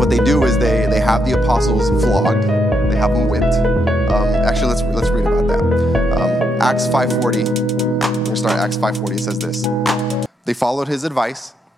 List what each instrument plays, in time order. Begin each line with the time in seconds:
Already playing: tine electric piano B2 G#3 D#4 B4, ambient pad G#3 D#4 B4, grand piano A#4
0.06 808-style bass B1, tine electric piano B2 G#3 D#4 A#4
0.18 grand piano B4
0.41 808-style bass G#1, tine electric piano B2 G#3 D#4 B4, grand piano C#5
0.65 grand piano D#5
0.87 grand piano D#5
1.33 808-style bass G#1, grand piano B4
1.56 grand piano G#4
1.79 grand piano A#4
1.90 808-style bass G#1, tine electric piano B2 G#3 D#4 G4
2.03 grand piano B4
2.15 808-style bass B2
2.25 808-style bass G#2, tine electric piano B2 G#3 D#4 B4, grand piano C#5
2.49 grand piano D#5
2.71 808-style bass G#1, tine electric piano B2 G#3 D#4 B4, grand piano C#5
2.84 808-style bass G#1
2.95 grand piano D#5
3.16 tine electric piano B2 G#3 D#4 B4
3.30 808-style bass D#2
3.40 808-style bass E1, tine electric piano B2 G#3 E4 B4, ambient pad E3 G#3 B3, grand piano E5
3.65 grand piano B4
3.75 808-style bass E2, tine electric piano B2 G#3 E4 B4
3.87 grand piano C#5
4.00 808-style bass B1
4.09 808-style bass E1, tine electric piano B2 G#3 E4 B4, grand piano D#5
4.34 grand piano E5
4.57 grand piano E5
5.02 808-style bass E1, grand piano B4
5.26 grand piano G#4
5.49 grand piano A#4
5.60 808-style bass E2, tine electric piano B2 G#3 E4 B4
5.71 grand piano B4
5.93 808-style bass E1, tine electric piano B2 G#3 E4 B4, grand piano C#5
6.18 grand piano D#5
6.40 tine electric piano B2 G#3 E4 G4, grand piano C#5
6.65 grand piano D#5
6.86 tine electric piano B2 G#3 E4 B4
7.08 tine electric piano B2 G#3 D#4 B4, closed hi-hat
7.22 closed hi-hat
7.33 closed hi-hat
7.44 tine electric piano B2 G#3 D#4 B4, closed hi-hat
7.56 closed hi-hat
7.69 closed hi-hat
7.78 tine electric piano B2 G#3 D#4 B4, closed hi-hat
8.03 clap, closed hi-hat
8.14 closed hi-hat
8.26 closed hi-hat
8.38 closed hi-hat
8.49 clap, closed hi-hat
8.62 closed hi-hat
8.72 closed hi-hat
8.95 closed hi-hat
9.07 closed hi-hat
9.18 closed hi-hat
9.31 closed hi-hat
9.41 closed hi-hat
9.54 closed hi-hat
9.63 tine electric piano B2 G#3 D#4 B4 G#5, closed hi-hat
9.87 tine electric piano D#5, clap, closed hi-hat
9.99 closed hi-hat
10.10 tine electric piano C#5, closed hi-hat
10.23 closed hi-hat